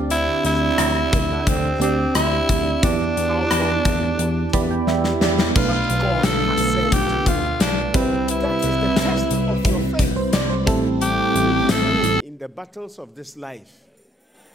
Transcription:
Already playing: D2 D3 C4 D4 G4 D5
0.10 E4, closed hi-hat
0.44 D2 E4, closed hi-hat
0.78 D2, cross-stick, closed hi-hat
1.13 D2, kick, closed hi-hat
1.47 D2 C4, kick, closed hi-hat
1.80 D2 C4 D4 G4 D5, closed hi-hat
2.14 D2 E4, cross-stick, closed hi-hat
2.49 D2, kick, closed hi-hat
2.83 E2 E3 B3 D4 E4 G4 D5, kick, closed hi-hat
3.17 E2, closed hi-hat
3.51 E2, cross-stick, closed hi-hat
3.85 E2, kick, closed hi-hat
4.19 E2, closed hi-hat
4.53 E2 B3 E4 G4 D5 B5, kick, closed hi-hat
4.71 G5
4.87 E2 E5, snare
5.04 snare
5.21 E2 D5, snare
5.38 snare
5.55 B1 B2 D3 A3 B3 D4 F4 B4, kick, crash
5.90 B1, closed hi-hat
6.23 B1 A4, snare, closed hi-hat
6.57 B1, closed hi-hat
6.92 B1 G4, kick, closed hi-hat
7.26 D2 F4, kick, closed hi-hat
7.60 B1 D4, snare, closed hi-hat
7.94 C2 C3 G3 C4 E4 B4, kick, closed hi-hat
8.28 E4, closed hi-hat
8.62 C2, closed hi-hat
8.96 C2, snare, closed hi-hat
9.31 C2, closed hi-hat
9.65 C2, kick, closed hi-hat
9.99 C2, kick, closed hi-hat
10.16 C5
10.33 C2 D5, snare, closed hi-hat
10.50 C5
10.66 A1 A2 G3 A3 C4 E4 A4 E5, kick, closed hi-hat
11.01 G4, closed hi-hat
11.35 A1, closed hi-hat
11.69 A1 A4, snare, closed hi-hat, tambourine
12.03 A1, closed hi-hat

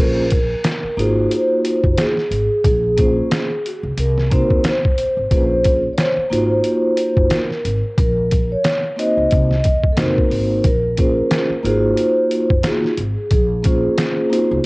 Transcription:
Already playing: A#1 A#3 C#4 F4
0.00 G#4 A#4 C5
0.30 kick, closed hi-hat
0.64 snare, closed hi-hat
0.84 muted upright bass stroke
0.97 G#1 A#3 D#4 F4 F#4 G#4 C5, closed hi-hat
1.31 C5, closed hi-hat
1.65 closed hi-hat
1.84 F#1, kick
1.98 G#4, snare, closed hi-hat
2.17 snare
2.31 G#1, closed hi-hat
2.64 A#1 G#4, kick, closed hi-hat
2.97 A#3 C#4 F4 G#4 C5, kick, closed hi-hat
3.31 snare, closed hi-hat
3.66 F#4, closed hi-hat
3.83 C#2
3.97 C2 A#4, closed hi-hat
4.18 snare
4.30 A#3 C4 D#4 F#4 C5, kick, closed hi-hat
4.50 D#2, kick
4.64 C5, snare, closed hi-hat
4.85 kick
4.98 closed hi-hat
5.17 G#1
5.31 A#1 A#3 C#4 F4 G#4 B4 C5, kick, closed hi-hat
5.41 C5
5.64 kick, closed hi-hat
5.93 C#5
5.98 C5, snare, closed hi-hat
6.17 muted upright bass stroke
6.30 G#1 A#3 D#4 F4 F#4 C5, closed hi-hat
6.64 C5, closed hi-hat
6.97 closed hi-hat
7.17 F#1, kick
7.30 A#4, snare, closed hi-hat
7.50 snare
7.65 G#1, closed hi-hat
7.98 A#1 A#4, kick, closed hi-hat
8.31 kick, closed hi-hat
8.52 C#5
8.64 snare, closed hi-hat
8.96 A#3 C4 D#4 F#4 C5 D#5, closed hi-hat
9.17 C#2
9.31 C2, kick, closed hi-hat
9.51 snare
9.64 D#2, kick, closed hi-hat
9.84 kick
9.92 A#3 A4
9.97 F#1 C4 D#4 F#4 A#4 C5, snare, closed hi-hat
10.18 kick
10.30 G#1, open hi-hat
10.64 A#1 A#4, kick, closed hi-hat
10.97 A#3 C#4 F4 G#4 C5, kick, closed hi-hat
11.31 snare, closed hi-hat
11.50 muted upright bass stroke
11.63 G#1 A#3 D#4 F4 F#4 G#4 C5, closed hi-hat
11.97 C5, closed hi-hat
12.31 closed hi-hat
12.50 F#1, kick
12.63 A#3 D#4 F4 F#4 G#4, snare, closed hi-hat
12.84 snare
12.97 G#1, closed hi-hat
13.30 A#1 G#4, kick, closed hi-hat
13.63 A#3 C#4 F4 G#4 C5, kick, closed hi-hat
13.98 snare, closed hi-hat
14.30 A#3 C4 D#4 F4 F#4 C5, closed hi-hat
14.51 C#2

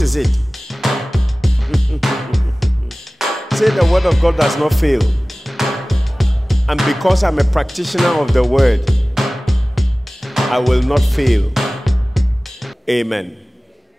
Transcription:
0.25 kick, closed hi-hat, tambourine
0.54 closed hi-hat, tambourine
0.70 snare, closed hi-hat
0.84 snare, clap, closed hi-hat, tambourine
1.13 kick, closed hi-hat, tambourine
1.29 closed hi-hat
1.44 kick, closed hi-hat, tambourine
1.59 snare
1.74 kick, closed hi-hat, tambourine
2.03 snare, clap, closed hi-hat, tambourine
2.33 kick, closed hi-hat
2.62 kick, closed hi-hat
2.91 closed hi-hat, tambourine
3.07 closed hi-hat
3.21 clap, closed hi-hat, tambourine
3.51 snare, closed hi-hat, tambourine
3.67 snare, closed hi-hat
3.81 kick, crash, tambourine
4.11 kick, closed hi-hat, tambourine
4.41 snare, clap, closed hi-hat, tambourine
4.70 kick, closed hi-hat, tambourine
5.01 kick, closed hi-hat, tambourine
5.30 closed hi-hat, tambourine
5.46 snare, closed hi-hat
5.60 snare, clap, closed hi-hat, tambourine
5.90 kick, closed hi-hat, tambourine
6.07 closed hi-hat
6.20 kick, closed hi-hat, tambourine
6.50 kick, closed hi-hat, tambourine
6.79 snare, clap, closed hi-hat, tambourine
7.07 kick, closed hi-hat, tambourine
7.40 kick, closed hi-hat
7.69 closed hi-hat, tambourine
7.85 snare, closed hi-hat
7.98 snare, clap, closed hi-hat, tambourine
8.28 kick, closed hi-hat, tambourine
8.44 closed hi-hat
8.58 kick, closed hi-hat, tambourine
8.87 kick, closed hi-hat, tambourine
9.18 snare, clap, closed hi-hat, tambourine
9.47 kick, closed hi-hat, tambourine
9.77 kick, closed hi-hat, tambourine
10.07 closed hi-hat, tambourine
10.23 snare, closed hi-hat
10.37 snare, clap, closed hi-hat, tambourine
10.66 kick, closed hi-hat, tambourine
10.82 closed hi-hat
10.97 kick, closed hi-hat, tambourine
11.12 snare
11.26 kick, closed hi-hat, tambourine
11.56 snare, clap, closed hi-hat, tambourine
11.87 kick, closed hi-hat
12.16 kick, closed hi-hat
12.46 closed hi-hat, tambourine
12.62 snare, closed hi-hat

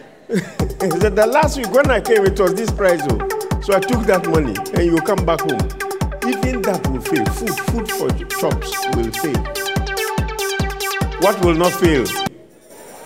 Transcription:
0.59 G4, kick, closed hi-hat
0.70 G4, closed hi-hat
0.80 G4, closed hi-hat
0.91 G4, closed hi-hat
1.01 A#4, kick, closed hi-hat
1.12 A4
1.22 G4, closed hi-hat
1.32 closed hi-hat
1.43 kick, closed hi-hat
1.64 G4, closed hi-hat
1.74 closed hi-hat
1.84 A#4, kick, closed hi-hat
1.95 G4
2.05 G4, closed hi-hat
2.16 G5, closed hi-hat
2.26 G4, kick, closed hi-hat
2.37 closed hi-hat
2.47 G4, closed hi-hat
2.57 G4, closed hi-hat
2.68 A5, kick, closed hi-hat
2.78 D5
2.89 G4, closed hi-hat
2.99 G5, closed hi-hat
3.09 G4, kick, closed hi-hat
3.20 G4
3.30 A4, closed hi-hat
3.41 G4, closed hi-hat
3.51 A5, kick, closed hi-hat
3.72 G4, closed hi-hat
3.82 G5, closed hi-hat
3.93 G4, kick, closed hi-hat
4.03 G4, closed hi-hat
4.14 G4, closed hi-hat
4.24 G4, closed hi-hat
4.34 A#4, kick, closed hi-hat
4.45 A4
4.55 G4, closed hi-hat
4.66 closed hi-hat
4.76 kick, closed hi-hat
4.97 G4, closed hi-hat
5.07 closed hi-hat
5.18 A#4, kick, closed hi-hat
5.28 G4
5.39 G4, closed hi-hat
5.49 G5, closed hi-hat
5.59 G4, kick, closed hi-hat
5.70 closed hi-hat
5.80 G4, closed hi-hat
5.91 G4, closed hi-hat
6.01 A5, kick, closed hi-hat
6.12 D5
6.22 G4, closed hi-hat
6.32 G5, closed hi-hat
6.43 G4, kick, closed hi-hat
6.53 G4
6.64 A4, closed hi-hat
6.74 G4, closed hi-hat
6.84 A5, kick, closed hi-hat
7.05 G4, closed hi-hat
7.16 G5, closed hi-hat
7.26 G4, kick, closed hi-hat
7.37 G4, closed hi-hat
7.47 G4, open hi-hat
7.57 G4, closed hi-hat
7.68 A#4, kick, closed hi-hat
7.78 A4
7.89 G4, open hi-hat
7.99 closed hi-hat
8.09 kick, closed hi-hat
8.30 G4, open hi-hat
8.41 closed hi-hat
8.51 A#4, kick, closed hi-hat
8.62 G4
8.72 G4, open hi-hat
8.82 G5, closed hi-hat
8.93 G4, kick, closed hi-hat
9.03 closed hi-hat
9.14 G4, open hi-hat
9.24 G4, closed hi-hat
9.35 A5, kick, closed hi-hat
9.45 D5
9.55 G4, open hi-hat
9.66 G5, closed hi-hat
9.76 G4, kick, closed hi-hat
9.87 G4
9.97 A4, open hi-hat
10.07 G4, closed hi-hat
10.18 A5, kick, closed hi-hat
10.28 A4
10.39 G4, open hi-hat
10.49 G5, closed hi-hat
10.60 G4, kick, closed hi-hat
10.70 G4, closed hi-hat
10.80 G4, open hi-hat
10.91 G4, closed hi-hat
11.01 A#4, kick, closed hi-hat
11.12 A4
11.22 G4, open hi-hat
11.32 closed hi-hat
11.43 kick, closed hi-hat
11.64 G4, open hi-hat
11.74 closed hi-hat
11.85 A#4, kick, closed hi-hat
11.95 G4
12.05 G4, open hi-hat
12.16 G5, closed hi-hat

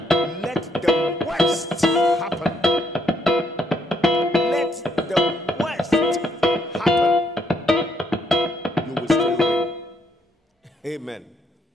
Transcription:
0.11 F4 B4 E5
0.24 muted clean electric guitar stroke
0.44 muted clean electric guitar stroke
0.56 muted clean electric guitar stroke
0.75 muted clean electric guitar stroke
0.88 F4 B4 E5
1.08 muted clean electric guitar stroke
1.21 muted clean electric guitar stroke
1.40 F4 B4 E5
1.53 muted clean electric guitar stroke
1.71 muted clean electric guitar stroke
1.83 E4 A#4 E5
1.95 F4 B4 F5
2.32 muted clean electric guitar stroke
2.46 muted clean electric guitar stroke
2.64 F4 B4 E5
2.78 muted clean electric guitar stroke
2.95 muted clean electric guitar stroke
3.09 muted clean electric guitar stroke
3.27 F4 B4 E5
3.40 muted clean electric guitar stroke
3.59 muted clean electric guitar stroke
3.71 muted clean electric guitar stroke
3.91 muted clean electric guitar stroke
4.04 F4 B4 E5
4.22 muted clean electric guitar stroke
4.34 F4 B4 E5
4.86 muted clean electric guitar stroke
4.98 muted clean electric guitar stroke
5.17 F4 B4 E5
5.29 muted clean electric guitar stroke
5.49 muted clean electric guitar stroke
5.60 muted clean electric guitar stroke
5.80 muted clean electric guitar stroke
5.93 F4 B4 E5
6.11 muted clean electric guitar stroke
6.24 muted clean electric guitar stroke
6.43 F4 B4 E5
6.56 muted clean electric guitar stroke
6.75 muted clean electric guitar stroke
6.86 F4 B4 F5
7.37 muted clean electric guitar stroke
7.50 muted clean electric guitar stroke
7.69 F4 B4 E5
7.82 muted clean electric guitar stroke
8.00 muted clean electric guitar stroke
8.12 muted clean electric guitar stroke
8.31 F4 B4 E5
8.46 muted clean electric guitar stroke
8.65 muted clean electric guitar stroke
8.77 muted clean electric guitar stroke
8.97 muted clean electric guitar stroke
9.10 F4 B4 E5
9.28 muted clean electric guitar stroke
9.39 F4 B4 E5

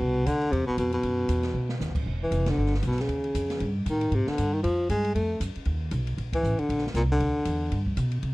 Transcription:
Already playing: B2
0.01 C2
0.26 D2 D3, kick, hi-hat pedal, ride
0.41 ride
0.52 E2 C3, kick, ride
0.67 B2, muted upright bass stroke
0.77 F2 B2, kick, hi-hat pedal, ride
0.92 B2, ride
1.03 F#2, kick, ride
1.28 E2, kick, hi-hat pedal, ride
1.43 snare, ride
1.54 B2
1.69 snare
1.80 D#2, snare, hi-hat pedal
1.89 B1
1.95 A1, kick, crash
2.06 E1, kick
2.23 E3
2.31 F1, kick, hi-hat pedal, ride
2.46 snare, ride
2.50 D3
2.58 G1
2.66 snare
2.74 snare
2.82 B1, kick, hi-hat pedal, ride
2.87 B2
2.91 snare
2.98 C#3, snare, ride
3.08 D#2, kick, ride
3.24 ride
3.34 F2, kick, hi-hat pedal, ride
3.50 snare, ride
3.60 G2, kick, ride
3.86 A2 D#3, kick, hi-hat pedal, ride
4.01 ride
4.11 G#2 C3, kick, ride
4.27 D3, muted upright bass stroke, snare
4.38 G2, kick, hi-hat pedal, ride
4.54 D#3
4.63 F2 F3, kick, ride
4.89 G2 G#3, kick, hi-hat pedal, ride
5.04 ride
5.15 F2 A3, kick, ride
5.40 F#2, kick, hi-hat pedal, ride
5.55 muted upright bass stroke, ride
5.65 D#2, kick, ride
5.91 B1, kick, hi-hat pedal, ride
6.07 ride
6.17 A#1, kick, ride
6.33 E3, kick, ride
6.43 A1, hi-hat pedal
6.59 D3, ride
6.69 A#1, kick, ride
6.78 snare
6.87 snare
6.94 C2 A#2, kick, hi-hat pedal, ride
7.12 D3
7.20 D2, kick, ride
7.45 E2, kick, hi-hat pedal, ride
7.71 G2, kick, ride
7.86 kick
7.97 B2, hi-hat pedal, ride
8.12 ride
8.23 C3, kick, ride

